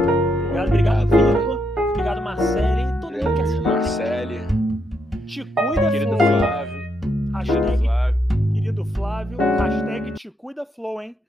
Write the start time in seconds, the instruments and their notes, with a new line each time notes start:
Already playing: grand piano F3 A#3 C#4 F4
0.04 upright bass F#1
0.08 grand piano A#4
0.51 grand piano C#4
0.67 upright bass G#1
0.71 grand piano F4
1.11 grand piano G#3 A#3 C#4 F4 G#4
1.31 upright bass A#1, grand piano A#4
1.77 grand piano G#4
1.95 upright bass B1, grand piano F#4
2.37 grand piano F#3 A#3 D4 F4 F#4
2.58 upright bass C2
2.63 grand piano F#4
3.01 muted upright bass stroke
3.22 upright bass D#2
3.26 grand piano A#4
3.65 grand piano A3 C4 D#4 F#4 A4, muted upright bass stroke
3.85 upright bass F2
4.49 upright bass A2
4.70 upright bass F2
4.91 upright bass D#2
5.12 upright bass A#2
5.57 grand piano D#5
5.76 upright bass G#2, grand piano C#5
6.20 grand piano G#3 A#3 C#4 F4 F5
6.39 upright bass F2, grand piano D#5
7.02 upright bass C#2
7.48 grand piano G#3 B3 D#4 F4
7.67 upright bass B1
8.30 upright bass G#1
8.95 upright bass A#1
9.38 grand piano G#3 C#4 D4 F#4
9.58 upright bass D2